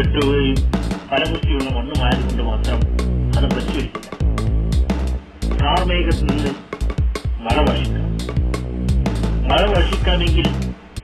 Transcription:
Already playing: detuned saw bass A1
0.04 kick
0.22 cross-stick, closed hi-hat, tambourine
0.56 detuned saw bass C2, kick, closed hi-hat, tambourine
0.73 detuned saw bass A1, snare
0.83 closed hi-hat, tambourine
0.91 snare, closed hi-hat, tambourine
1.17 cross-stick
1.25 detuned saw bass A1, closed hi-hat
1.35 cross-stick
1.43 kick
1.60 cross-stick, closed hi-hat, tambourine
1.70 kick
1.95 detuned saw bass C2, kick, closed hi-hat, tambourine
2.12 snare
2.21 closed hi-hat
2.29 detuned saw bass A1, closed hi-hat
2.64 detuned saw bass B1, closed hi-hat, tambourine
2.74 cross-stick
2.82 kick
2.99 cross-stick, closed hi-hat, tambourine
3.33 detuned saw bass C2, kick, closed hi-hat, tambourine
3.51 detuned saw bass A1, snare
3.60 closed hi-hat, tambourine
3.68 snare, closed hi-hat, tambourine
3.74 closed hi-hat
3.80 closed hi-hat
3.95 cross-stick
4.03 closed hi-hat
4.12 cross-stick
4.20 detuned saw bass A1, kick
4.38 cross-stick, closed hi-hat, tambourine
4.47 kick
4.72 detuned saw bass C2, kick, closed hi-hat, tambourine
4.90 snare
4.99 closed hi-hat
5.07 detuned saw bass B1, closed hi-hat
5.42 detuned saw bass A1, closed hi-hat, tambourine
5.51 cross-stick
5.59 kick
5.77 cross-stick, closed hi-hat, tambourine
6.11 detuned saw bass C2, kick, closed hi-hat, tambourine
6.15 tambourine
6.17 tambourine
6.28 detuned saw bass A1, snare
6.38 closed hi-hat, tambourine
6.46 snare, closed hi-hat, tambourine
6.73 cross-stick
6.81 detuned saw bass A1, closed hi-hat
6.90 cross-stick
6.98 kick
7.15 cross-stick, closed hi-hat, tambourine
7.25 kick
7.50 detuned saw bass C2, kick, closed hi-hat, tambourine
7.67 snare
7.77 closed hi-hat
7.84 detuned saw bass A1, closed hi-hat
8.19 detuned saw bass B1, closed hi-hat, tambourine
8.29 cross-stick
8.37 kick
8.54 cross-stick, closed hi-hat, tambourine
8.89 detuned saw bass C2, kick, closed hi-hat, tambourine
9.06 detuned saw bass A1, snare
9.15 closed hi-hat, tambourine
9.23 snare, closed hi-hat, tambourine
9.50 kick, cross-stick
9.58 detuned saw bass G1, closed hi-hat
9.67 cross-stick
9.75 detuned saw bass A1, kick, crash
9.93 cross-stick, closed hi-hat, tambourine
10.02 kick
10.27 detuned saw bass C2, kick, closed hi-hat, tambourine
10.45 snare
10.54 closed hi-hat
10.62 detuned saw bass B1, closed hi-hat
10.96 detuned saw bass A1, closed hi-hat, tambourine

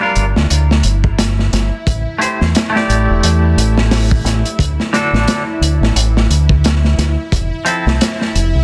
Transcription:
Already playing: synth drone E4
0.00 clean electric guitar G3 D4 F4 A#4
0.15 fingered electric bass G1, closed hi-hat
0.36 fingered electric bass D2, snare
0.50 fingered electric bass D2, closed hi-hat
0.71 snare
0.83 fingered electric bass G1, closed hi-hat
1.04 kick
1.19 snare, closed hi-hat
1.39 snare
1.52 fingered electric bass G1, snare, closed hi-hat
1.87 fingered electric bass A1, kick, closed hi-hat
2.18 clean electric guitar A3 E4 G4 C5, closed hi-hat
2.41 fingered electric bass E2, snare
2.55 snare, closed hi-hat
2.70 clean electric guitar A3 E4
2.75 clean electric guitar G4 D5, snare
2.89 fingered electric bass A1, closed hi-hat
3.09 fingered electric bass E1
3.23 fingered electric bass E2, closed hi-hat
3.57 fingered electric bass A1, closed hi-hat
3.78 snare
3.91 snare, open hi-hat
4.11 kick
4.24 fingered electric bass A1, snare, closed hi-hat
4.45 closed hi-hat
4.59 fingered electric bass D2, kick, closed hi-hat
4.80 snare
4.93 clean electric guitar D3 D4 F#4 A4, snare, closed hi-hat
5.13 fingered electric bass A1, snare
5.28 snare, closed hi-hat
5.61 fingered electric bass D2, closed hi-hat
5.81 fingered electric bass A1, snare
5.95 fingered electric bass A1, closed hi-hat
6.17 snare
6.30 fingered electric bass D2, closed hi-hat
6.49 kick
6.64 snare, closed hi-hat
6.84 snare
6.98 fingered electric bass D2, snare, closed hi-hat
7.32 fingered electric bass F1, kick, closed hi-hat
7.65 clean electric guitar F3 C4 E4 A4, closed hi-hat
7.86 fingered electric bass C2, snare
8.01 snare, closed hi-hat
8.21 snare
8.35 fingered electric bass F1, closed hi-hat
8.55 fingered electric bass C2

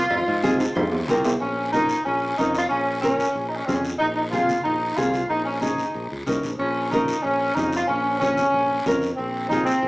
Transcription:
Already playing: saxophone section F4
0.11 fingered electric bass F2, cowbell, low conga, long guiro
0.28 fingered electric bass G#2
0.43 nylon-string guitar C4 F4 G#4, high conga, short guiro
0.60 nylon-string guitar F5, high timbale, short guiro
0.75 fingered electric bass F2, nylon-string guitar C5, cowbell, low conga, high timbale, long guiro
0.92 low timbale
1.08 fingered electric bass C2, nylon-string guitar C4 F4 A#4 C5, high conga, short guiro
1.25 low timbale, short guiro
1.40 fingered electric bass A#1, saxophone section C#4, long guiro
1.72 nylon-string guitar C#4 F4 A#4, saxophone section D#4, high conga, short guiro
1.89 short guiro
2.05 fingered electric bass A#1, saxophone section C#4, long guiro
2.37 fingered electric bass F2, nylon-string guitar C#4 F4 A#4, saxophone section D#4, high conga, short guiro
2.55 saxophone section F4, short guiro
2.69 fingered electric bass A#1, saxophone section C#4, long guiro
3.01 saxophone section C#4, nylon-string guitar C#4 F4 A#4, high conga, short guiro
3.20 short guiro
3.35 fingered electric bass A#1, long guiro
3.48 saxophone section D#4
3.56 saxophone section C#4
3.66 fingered electric bass F2, saxophone section C4, nylon-string guitar C#4 F4 G#4, high conga, short guiro
3.75 saxophone section C#4
3.85 short guiro
3.99 fingered electric bass A#1, saxophone section D#4, long guiro
4.16 saxophone section D#4
4.31 nylon-string guitar C4 F4 G#4, saxophone section F4, high conga, short guiro
4.49 high conga, short guiro
4.63 fingered electric bass A#1, saxophone section D#4, long guiro
4.95 fingered electric bass C2, nylon-string guitar C4 F4 G#4, saxophone section F4, high conga, short guiro
5.14 short guiro
5.29 fingered electric bass A#1, saxophone section D#4, long guiro
5.45 saxophone section C#4
5.61 nylon-string guitar C#4 D#4 G#4, saxophone section D#4, high conga, short guiro
5.78 short guiro
5.95 fingered electric bass A#1, long guiro
6.12 fingered electric bass C#2
6.26 fingered electric bass C2, nylon-string guitar C#4 D#4 A#4, high conga, short guiro
6.43 fingered electric bass A#1, short guiro
6.59 fingered electric bass A#1, saxophone section C#4, long guiro
6.92 nylon-string guitar C#4 F4 A#4, saxophone section D#4, high conga, short guiro
7.08 short guiro
7.23 fingered electric bass A#1, saxophone section C#4, long guiro
7.55 fingered electric bass F2, nylon-string guitar C#4 F4 G#4, saxophone section D#4, high conga, short guiro
7.73 short guiro
7.77 saxophone section F4
7.88 fingered electric bass A#1, saxophone section C#4, long guiro
8.19 saxophone section C#4, nylon-string guitar C#4 F4 C#5, high conga, short guiro
8.37 high conga, short guiro
8.54 fingered electric bass A#1, long guiro
8.86 fingered electric bass F2, nylon-string guitar C#4 F4 A#4, high conga, short guiro
9.02 short guiro
9.17 fingered electric bass A#1, saxophone section C4, long guiro
9.48 nylon-string guitar C4 F4 G#4, saxophone section D#4, high conga, short guiro
9.65 saxophone section C4, short guiro
9.82 fingered electric bass A#1, long guiro

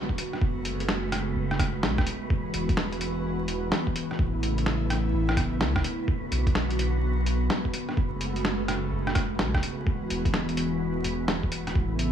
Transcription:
Already playing: analog synth pad D3 F#3 B3 F#4, synth texture B3 B4
0.09 kick
0.18 closed hi-hat
0.33 cross-stick
0.42 sub bass F#1, analog synth pad C#3 G#3 A3, kick
0.65 closed hi-hat
0.80 closed hi-hat
0.88 snare
1.12 cross-stick, closed hi-hat
1.36 sub bass F#1
1.51 cross-stick
1.60 kick, cross-stick, closed hi-hat
1.83 sub bass B1, snare
1.98 kick, cross-stick
2.07 closed hi-hat
2.30 analog synth pad E3 B3 F#4, kick
2.54 sub bass E1, closed hi-hat
2.69 kick, closed hi-hat
2.77 snare
2.92 closed hi-hat
3.01 closed hi-hat
3.48 closed hi-hat
3.72 snare
3.87 kick
3.96 closed hi-hat
4.11 cross-stick
4.19 sub bass A1, analog synth pad C#3 A3 E4, kick
4.43 closed hi-hat
4.58 closed hi-hat
4.66 snare
4.90 cross-stick, closed hi-hat
5.13 sub bass A1
5.29 cross-stick
5.37 kick, cross-stick, closed hi-hat
5.61 sub bass C#2, snare
5.76 kick, cross-stick
5.84 closed hi-hat
6.08 analog synth pad D3 F#3 F#4, kick
6.31 sub bass B1, closed hi-hat
6.47 kick, closed hi-hat
6.55 snare
6.71 closed hi-hat
6.79 closed hi-hat
7.26 closed hi-hat
7.50 snare
7.65 kick
7.74 closed hi-hat
7.89 cross-stick
7.97 sub bass F#1, analog synth pad C#3 G#3 A3 F#4, kick
8.21 closed hi-hat
8.36 closed hi-hat
8.45 snare
8.68 cross-stick, closed hi-hat
8.92 sub bass F#1
9.07 cross-stick
9.15 kick, cross-stick, closed hi-hat
9.39 sub bass B1, snare
9.54 kick, cross-stick
9.63 closed hi-hat
9.86 analog synth pad E3 B3, kick
10.10 sub bass E1, closed hi-hat
10.25 kick, closed hi-hat
10.34 snare
10.49 closed hi-hat
10.57 closed hi-hat
11.04 sub bass E1, closed hi-hat
11.28 snare
11.43 kick
11.52 closed hi-hat
11.67 cross-stick, closed hi-hat
11.75 sub bass A1, analog synth pad C#3 A3 E4, kick
11.99 closed hi-hat

